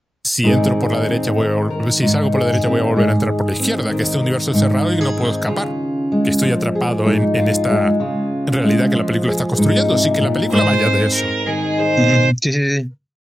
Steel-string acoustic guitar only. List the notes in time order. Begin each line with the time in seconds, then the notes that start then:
0.43 G#2 D#3 C4 D#4 G#4
1.07 C4
1.38 D#3
1.70 A#4
2.02 G#2 D#4
2.34 G#4
2.66 C4
2.96 G#2 G#4
3.60 C4
3.90 D#3
4.22 A#4
4.54 G#2 D#4
4.85 F4
5.01 G#4
5.17 C4
5.48 C#3 F4
6.12 G#3
6.43 F3
6.75 G#4
7.05 G#2 D#4
7.37 F4
7.69 G#3
8.00 C#3 F4
8.64 G#3
8.95 F3
9.27 G#4
9.58 G#2 D#4
9.89 C3
10.21 A#2
10.52 G#2 G#4
10.84 C4
11.46 D#3 D#4
11.79 G#4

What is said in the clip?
si entro por la derecha voy a si salgo por la derecha voy a volver a entrar por la izquierda, que este universo es cerrado y no puedo escapar, que estoy atrapado en, en esta realidad que la película está construyendo, sí que la película vaya de eso. Sí, sí, sí.